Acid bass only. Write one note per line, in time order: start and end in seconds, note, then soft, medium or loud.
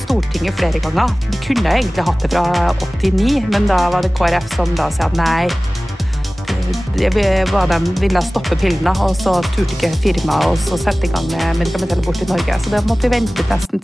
0.10 0.14 G2 medium
0.23 0.32 D3 medium
0.34 0.45 F2 medium
0.48 0.57 G2 medium
0.59 0.66 G3 medium
0.72 0.76 G2 medium
0.83 0.94 G2 medium
0.97 1.01 A#3 medium
1.08 1.12 G2 medium
1.21 1.31 A2 medium
1.32 1.44 C3 medium
1.46 1.52 A2 medium
1.57 1.62 A2 medium
1.71 1.80 E3 medium
1.82 1.89 A2 medium
1.95 2.01 A2 medium
2.06 2.21 A2 loud
2.20 2.26 A3 loud
2.31 2.38 C4 medium
2.44 2.54 D3 medium
2.56 2.60 G2 medium
2.69 2.78 A2 medium
2.80 2.91 C3 medium
2.94 3.00 A2 medium
3.05 3.09 A2 medium
3.18 3.27 E3 medium
3.29 3.37 A2 medium
3.43 3.49 A2 medium
3.54 3.69 A2 loud
3.67 3.73 A3 loud
3.78 3.86 C4 medium
3.92 4.01 D3 medium
4.03 4.07 G2 medium
4.16 4.26 A2 medium
4.27 4.39 C3 medium
4.41 4.47 A2 medium
4.52 4.57 A2 medium
4.66 4.75 E3 medium
4.77 4.84 A2 medium
4.90 4.96 A2 medium
5.01 5.16 G2 loud
5.15 5.21 G3 loud
5.26 5.33 A#3 medium
5.39 5.49 C3 medium
5.51 5.55 F2 medium
5.64 5.73 G2 medium
5.75 5.86 A#2 medium
5.89 5.95 G2 medium
6.00 6.04 G2 medium
6.13 6.22 D3 medium
6.24 6.32 G2 medium
6.38 6.44 G2 medium
6.49 6.64 G2 loud
6.62 6.68 G3 loud
6.74 6.81 A#3 medium
6.87 6.96 C3 medium
6.98 7.03 F2 medium
7.12 7.21 G2 medium
7.23 7.34 A#2 medium
7.36 7.42 G2 medium
7.47 7.52 G2 medium
7.61 7.70 D3 medium
7.72 7.79 G2 medium
7.85 7.91 G2 medium
7.96 8.12 G2 loud
8.10 8.16 G3 loud
8.21 8.28 A#3 medium
8.35 8.44 C3 medium
8.46 8.50 F2 medium
8.59 8.68 G2 medium
8.70 8.81 A#2 medium
8.84 8.90 G2 medium
8.95 9.10 A2 loud
9.08 9.14 A3 loud
9.19 9.31 A3 medium
9.33 9.42 D3 medium
9.44 9.48 G2 medium
9.57 9.67 A2 medium
9.69 9.80 C3 medium
9.82 9.88 A2 medium
9.93 9.98 A2 medium
10.07 10.16 E3 medium
10.18 10.25 A2 medium
10.31 10.37 A2 medium
10.42 10.57 A2 medium
10.56 10.62 A3 loud
10.67 10.78 A3 medium
10.80 10.90 D3 medium
10.91 10.96 G2 medium
11.05 11.14 A2 medium
11.16 11.27 C3 medium
11.29 11.36 A2 medium
11.41 11.45 A2 medium
11.54 11.63 E3 medium
11.65 11.73 A2 medium
11.79 11.85 A2 medium
11.90 12.05 A2 loud
12.03 12.09 A3 loud
12.14 12.26 A3 medium
12.28 12.37 D3 medium
12.39 12.43 G2 medium
12.53 12.62 A2 medium
12.64 12.75 C3 medium
12.77 12.83 A2 medium
12.88 12.93 G2 medium
13.02 13.11 D3 medium
13.13 13.20 G2 medium
13.26 13.32 G2 medium
13.37 13.52 G2 loud
13.51 13.57 G3 loud
13.62 13.65 G3 medium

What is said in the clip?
Stortinget flere ganger. Man kunne egentlig hatt det fra 89, men da var det KrF som da sa nei. Det, det de ville stoppe pillene, og så turte ikke firmaet å sette i gang med medikamentell abort i Norge. Så da måtte vi vente nesten